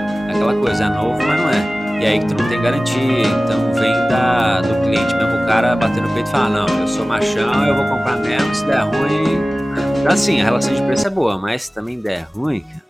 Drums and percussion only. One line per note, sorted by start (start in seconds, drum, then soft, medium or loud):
0.07 snare soft
0.34 snare soft
0.66 kick medium
0.66 snare soft
1.20 snare soft
1.36 snare soft
1.53 snare medium
2.05 snare soft
2.38 kick medium
2.38 snare soft
2.91 snare soft
3.24 snare medium
3.50 snare soft
3.77 snare soft
3.93 snare soft
4.09 kick medium
4.09 snare soft
4.63 snare soft
4.96 snare medium
5.49 snare soft
5.81 kick medium
5.81 snare soft
6.08 snare soft
6.34 snare soft
6.68 snare medium
6.94 snare soft
7.21 snare soft
7.37 snare soft
7.53 kick medium
7.53 snare soft
8.06 snare soft
8.23 snare soft
8.39 snare medium
8.92 snare soft
9.08 snare soft
9.25 kick medium
9.25 snare soft
9.78 snare soft
9.94 snare soft
10.10 snare medium
10.37 snare soft
10.64 snare soft
10.97 kick medium
10.97 snare soft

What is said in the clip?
é aquela coisa, é novo, mas não é. E aí que tu não tem garantia, então vem da, do cliente mesmo, o cara batendo no peito e fala, não, eu sou machão, eu vou comprar mesmo, se der ruim... Então assim, a relação de preço é boa, mas se também der ruim,